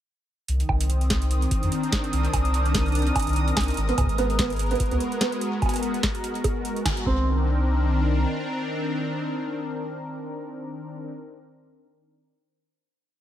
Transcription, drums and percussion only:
0.48 closed hi-hat
0.60 closed hi-hat
0.69 kick, high bongo
0.81 closed hi-hat
0.90 closed hi-hat
1.01 closed hi-hat
1.10 kick, snare, closed hi-hat
1.22 closed hi-hat
1.31 closed hi-hat
1.42 closed hi-hat
1.51 kick, closed hi-hat
1.63 closed hi-hat
1.72 closed hi-hat
1.83 closed hi-hat
1.92 kick, snare, closed hi-hat
2.04 closed hi-hat
2.13 closed hi-hat
2.25 closed hi-hat
2.33 kick, closed hi-hat, high bongo
2.45 closed hi-hat
2.54 closed hi-hat
2.66 closed hi-hat
2.74 kick, snare, closed hi-hat
2.86 closed hi-hat
2.88 closed hi-hat
2.92 closed hi-hat
2.95 closed hi-hat
2.99 closed hi-hat
3.02 closed hi-hat
3.07 closed hi-hat
3.16 kick, closed hi-hat, high bongo
3.19 closed hi-hat
3.22 closed hi-hat
3.27 closed hi-hat
3.29 closed hi-hat
3.33 closed hi-hat
3.36 closed hi-hat
3.48 closed hi-hat
3.57 kick, snare, closed hi-hat, high bongo
3.60 closed hi-hat
3.64 closed hi-hat
3.68 closed hi-hat
3.70 closed hi-hat
3.74 closed hi-hat
3.77 closed hi-hat
3.89 closed hi-hat
3.98 kick, closed hi-hat, high bongo
4.01 kick
4.04 kick
4.06 kick, closed hi-hat
4.18 closed hi-hat
4.30 closed hi-hat
4.39 kick, snare, closed hi-hat
4.50 closed hi-hat
4.52 closed hi-hat
4.56 closed hi-hat
4.59 closed hi-hat
4.63 closed hi-hat
4.66 closed hi-hat
4.71 closed hi-hat
4.75 closed hi-hat
4.80 kick, closed hi-hat
4.86 closed hi-hat
4.91 closed hi-hat
5.00 closed hi-hat
5.12 closed hi-hat
5.21 snare, closed hi-hat
5.32 closed hi-hat
5.41 closed hi-hat
5.62 kick, closed hi-hat, high bongo
5.66 closed hi-hat, high bongo
5.69 high bongo
5.74 closed hi-hat, high bongo
5.76 closed hi-hat, high bongo
5.80 closed hi-hat, high bongo
5.94 closed hi-hat
6.03 kick, snare, closed hi-hat
6.15 closed hi-hat
6.24 closed hi-hat
6.35 closed hi-hat
6.44 kick, closed hi-hat, high bongo
6.65 closed hi-hat
6.76 closed hi-hat
6.85 kick, snare, closed hi-hat, high bongo
6.97 closed hi-hat
7.06 kick

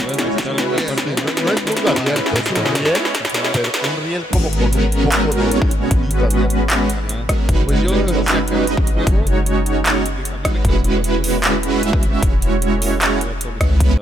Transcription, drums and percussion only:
0.09 closed hi-hat
0.14 closed hi-hat
0.19 snare, closed hi-hat
0.38 kick, snare, closed hi-hat
0.58 snare, closed hi-hat
0.78 kick, snare, closed hi-hat
0.88 closed hi-hat
0.98 snare, closed hi-hat
1.17 kick, snare, closed hi-hat
1.27 snare
1.37 snare, closed hi-hat
1.47 snare
1.57 kick, snare, closed hi-hat
1.67 snare, closed hi-hat
1.72 closed hi-hat
1.77 snare, closed hi-hat
1.87 snare
1.96 kick, snare, closed hi-hat
2.06 snare
2.16 snare, closed hi-hat
2.26 snare
2.36 kick, snare, closed hi-hat
2.46 snare, closed hi-hat
2.55 snare, closed hi-hat
2.66 snare
2.75 kick, snare, closed hi-hat
2.85 snare
2.95 snare, closed hi-hat
3.05 snare
3.15 kick, snare, closed hi-hat
3.25 snare, closed hi-hat
3.30 closed hi-hat
3.34 snare, closed hi-hat
3.44 snare
3.54 kick, snare, closed hi-hat
3.64 snare
3.74 snare, closed hi-hat
3.84 snare
4.33 kick, closed hi-hat, crash
4.53 closed hi-hat
4.73 closed hi-hat
4.92 closed hi-hat
5.12 clap, closed hi-hat
5.32 closed hi-hat
5.51 closed hi-hat
5.62 kick
5.71 closed hi-hat
5.91 kick, closed hi-hat
6.11 closed hi-hat
6.30 closed hi-hat
6.50 closed hi-hat
6.70 clap, closed hi-hat
6.90 closed hi-hat
7.09 closed hi-hat
7.29 kick, cross-stick, closed hi-hat
7.49 kick, closed hi-hat
7.69 closed hi-hat
7.88 closed hi-hat
8.08 closed hi-hat
8.28 clap, closed hi-hat
8.48 closed hi-hat
8.67 closed hi-hat
8.77 kick
8.87 closed hi-hat
9.07 kick, closed hi-hat
9.27 closed hi-hat
9.46 closed hi-hat
9.66 closed hi-hat
9.86 clap, closed hi-hat
10.06 closed hi-hat
10.25 closed hi-hat
10.45 kick, cross-stick, closed hi-hat
10.65 kick, closed hi-hat
10.84 closed hi-hat
11.04 closed hi-hat
11.24 open hi-hat
11.44 clap, closed hi-hat
11.63 closed hi-hat
11.83 closed hi-hat
11.93 kick
12.03 closed hi-hat
12.23 kick, closed hi-hat
12.42 closed hi-hat
12.62 closed hi-hat
12.82 open hi-hat
13.02 clap, closed hi-hat
13.21 closed hi-hat
13.41 closed hi-hat
13.61 kick, cross-stick, closed hi-hat
13.80 kick, closed hi-hat

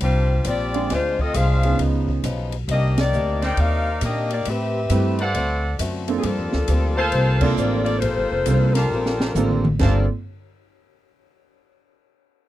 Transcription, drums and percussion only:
0.01 kick, ride
0.45 kick, hi-hat pedal, ride
0.74 ride
0.90 kick, snare, ride
1.19 kick
1.34 hi-hat pedal, ride
1.63 ride
1.79 kick, ride
2.08 kick
2.24 kick, hi-hat pedal, ride
2.52 ride
2.68 kick, ride
2.98 snare, ride
3.13 hi-hat pedal
3.42 snare, ride
3.57 kick, ride
4.01 kick, hi-hat pedal, ride
4.30 ride
4.45 kick, ride
4.90 kick, hi-hat pedal, ride
5.19 ride
5.35 kick, ride
5.79 kick, hi-hat pedal, ride
6.08 ride
6.23 kick, ride
6.52 snare
6.68 kick, hi-hat pedal, ride
7.12 kick, ride
7.41 kick, crash
7.57 hi-hat pedal
7.86 ride
8.02 kick, ride
8.46 kick, hi-hat pedal, ride
8.75 snare, ride
9.06 snare
9.20 snare
9.35 hi-hat pedal, mid tom
9.51 mid tom
9.65 mid tom
9.79 kick, snare, crash

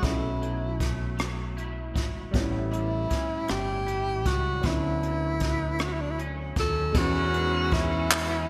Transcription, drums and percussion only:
0.03 kick, closed hi-hat
0.43 closed hi-hat
0.80 kick, closed hi-hat
1.19 cross-stick, closed hi-hat
1.58 closed hi-hat
1.96 kick, closed hi-hat
2.34 kick, closed hi-hat
2.73 closed hi-hat
3.10 kick, closed hi-hat
3.48 cross-stick, closed hi-hat
3.88 closed hi-hat
4.25 kick, closed hi-hat
4.63 kick, closed hi-hat
5.03 closed hi-hat
5.40 kick, closed hi-hat
5.79 cross-stick, closed hi-hat
6.19 closed hi-hat
6.56 kick, closed hi-hat
6.94 kick, crash
7.34 closed hi-hat
7.71 kick, closed hi-hat
8.11 clap

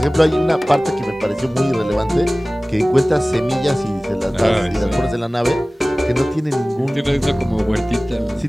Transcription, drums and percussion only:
0.03 high bongo
0.14 cowbell, maracas
0.26 low bongo
0.32 maracas
0.50 cowbell, low bongo, claves, maracas
0.62 low bongo
0.68 cowbell, maracas
0.74 low bongo
0.85 cowbell, maracas
1.04 maracas
1.20 cowbell, claves, maracas
1.39 cowbell, maracas
1.57 cowbell, maracas
1.74 claves, maracas
1.92 cowbell, maracas
2.09 cowbell, maracas
2.27 cowbell, claves, maracas
2.46 maracas
2.63 cowbell, maracas
2.80 claves, maracas
2.98 cowbell, maracas
3.15 maracas
3.33 cowbell, claves, maracas
3.50 cowbell, maracas
3.68 cowbell, maracas
3.86 maracas
4.03 cowbell, claves, maracas
4.21 cowbell, maracas
4.38 cowbell, maracas
4.56 claves, maracas
4.74 cowbell, maracas
4.92 cowbell, maracas
5.45 cowbell, claves, maracas
5.81 cowbell, claves, maracas
5.98 cowbell, claves, maracas
6.16 cowbell, claves, maracas
6.51 cowbell, maracas
6.70 maracas
6.87 cowbell, claves, maracas
7.05 cowbell, maracas
7.22 cowbell, maracas
7.40 claves, maracas
7.58 cowbell, maracas
7.76 cowbell, maracas
7.93 cowbell, claves, maracas
8.11 maracas
8.29 cowbell, maracas

